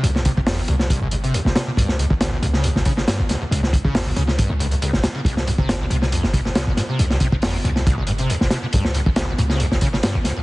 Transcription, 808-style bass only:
X:1
M:4/4
L:1/16
Q:"Swing 16ths" 1/4=138
K:Dblyd
V:1 name="808-style bass" clef=bass
C,,3 G,,,3 C,,3 G,,,3 z G,,, z2 | D,,3 A,,,3 D,,3 A,,,3 z A,,, z2 | D,,3 A,,,3 D,,3 D,,3 z A,,, z2 | C,,3 G,,,3 C,,3 G,,,3 z G,,, z2 |
C,,3 G,,,3 C,,3 G,,,3 z G,,, z2 | D,,3 A,,,3 D,,3 A,,,3 z A,,, z2 |]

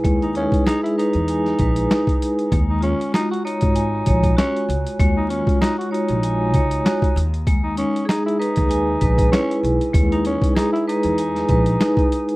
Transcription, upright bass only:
X:1
M:4/4
L:1/16
Q:"Swing 16ths" 1/4=97
K:Ebphr
V:1 name="Upright bass" clef=bass
^D,,3 z4 =E,,3 B,,,2 z4 | E,,3 z4 A,,,3 B,,,2 z2 D,, z | E,,3 z4 B,,,3 D,,2 z2 ^D,,2- | ^D,,3 z4 D,,3 B,,,2 z2 =B,,, z |
^D,,3 z4 =E,,3 B,,,2 z4 |]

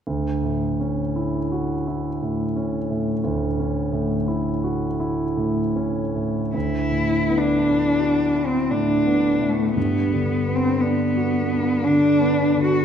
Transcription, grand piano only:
X:1
M:3/4
L:1/8
Q:1/4=57
K:D
V:1 name="Grand piano"
(3D,, A,, C (3E F E (3A,, C A,, | (3D,, C A,, (3E F E (3A,, C A,, | (3D,, A,, B, (3E F E (3A,, B, A,, | (3G,, D, B, (3D F D (3D, B, D, |]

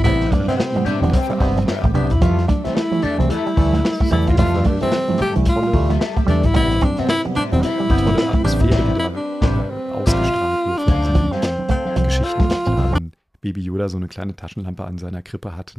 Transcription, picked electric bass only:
X:1
M:4/4
L:1/16
Q:"Swing 16ths" 1/4=111
K:Ddor
V:1 name="Picked electric bass" clef=bass
A,,,2 z4 z E,,, z2 G,,,2 z A,,, C,, E,,, | F,,2 z4 z C,, z2 D,,2 z2 E,, E,, | F,,2 z4 z C,, z2 D,,2 z2 E,, ^G,,, | A,,,2 z4 z E,,, z2 G,,,2 z2 A,,, ^G,,, |
A,,,2 z3 A,,,2 z3 A,,,2 z4 | D,,3 z4 z C,,2 z3 A,,, C,, ^C,, |]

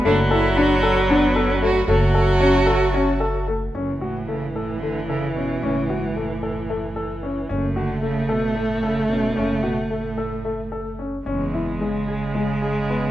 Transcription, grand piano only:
X:1
M:7/8
L:1/8
Q:1/4=112
K:F#m
V:1 name="Grand piano"
A, A D A D A A, | A, A C A C A A, | C F A, A A, A C | C F A, A A, A C |
C F A, A A, A C | C F A, A A, A C | C E G, G G, G B, |]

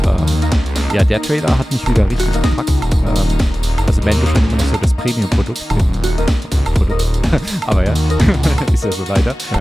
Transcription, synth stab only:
X:1
M:4/4
L:1/16
Q:"Swing 16ths" 1/4=125
K:Ebm
V:1 name="Synth stab"
z3 [B,EBe] z4 z [B,EBe] z6 | z3 [B,EBe] z4 z [B,EBe] z6 | z3 [B,EBe] z4 z [B,EBe] z6 | z3 [B,EBe] z4 z [B,EBe] z6 |
z3 [B,EBe] z4 z [B,EBe] z6 |]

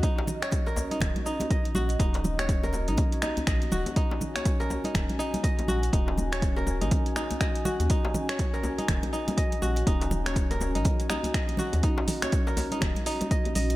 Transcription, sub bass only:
X:1
M:4/4
L:1/16
Q:"Swing 16ths" 1/4=122
K:Ebm
V:1 name="Sub bass" clef=bass
z8 E,,, z4 z B,,,2 | E,,,6- E,,, B,,, z4 B,,, z E,,, z | z8 E,,, z4 z B,,,2 | E,,,6- E,,, B,,, z6 z E,, |
z8 E,,, z4 z B,,,2 | E,,,6- E,,, B,,, z6 z E,, | z8 E,,, z4 z B,,,2 |]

